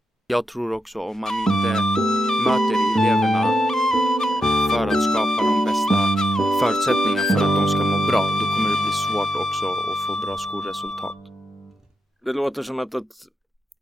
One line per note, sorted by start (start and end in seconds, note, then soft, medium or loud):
1.26 1.31 D6 medium
1.30 1.48 B5 medium
1.46 1.94 G2 medium
1.46 1.73 D6 medium
1.46 1.51 E6 medium
1.74 1.79 E6 medium
1.78 1.97 D6 medium
1.96 2.35 A3 soft
1.96 2.36 B3 soft
1.96 2.36 G4 soft
1.96 2.24 E6 medium
2.24 2.30 E6 medium
2.29 2.45 D6 medium
2.45 2.84 A3 soft
2.45 2.85 B3 soft
2.45 2.85 G4 medium
2.45 2.50 D6 medium
2.49 2.72 B5 medium
2.73 2.94 B5 medium
2.94 3.42 A2 medium
2.94 3.24 A5 medium
2.94 2.99 B5 medium
3.22 3.45 G5 medium
3.43 3.83 B3 soft
3.43 3.84 C4 soft
3.43 3.84 A4 soft
3.43 3.71 A5 medium
3.70 3.93 C6 medium
3.70 3.75 D6 medium
3.91 4.32 B3 soft
3.91 4.32 C4 soft
3.91 4.33 A4 soft
3.91 4.19 B5 medium
4.20 4.40 B5 medium
4.20 4.25 D6 medium
4.42 4.90 D2 medium
4.42 4.68 D6 medium
4.69 4.75 D6 medium
4.90 5.30 A3 soft
4.90 5.31 D4 soft
4.90 5.31 F#4 soft
4.90 4.96 G6 medium
4.95 5.19 E6 medium
5.17 5.40 D6 medium
5.39 5.80 A3 soft
5.39 5.80 D4 soft
5.39 5.81 F#4 soft
5.39 5.66 B5 medium
5.67 5.89 B5 medium
5.88 6.38 G2 medium
5.88 6.16 D6 loud
6.17 6.22 E6 medium
6.21 6.39 D6 medium
6.38 6.79 B3 soft
6.38 6.79 D4 soft
6.38 6.79 G4 soft
6.38 6.68 B5 medium
6.66 6.90 E6 medium
6.88 7.29 B3 soft
6.88 7.29 D4 soft
6.88 7.29 G4 soft
6.88 7.16 D6 medium
7.16 7.37 G6 medium
7.30 11.67 G2 medium
7.30 11.70 D3 soft
7.37 11.74 B3 soft
7.37 11.12 D6 medium
7.37 7.42 E6 medium
7.41 11.78 G4 soft
7.41 11.81 D5 soft
7.48 11.85 B5 soft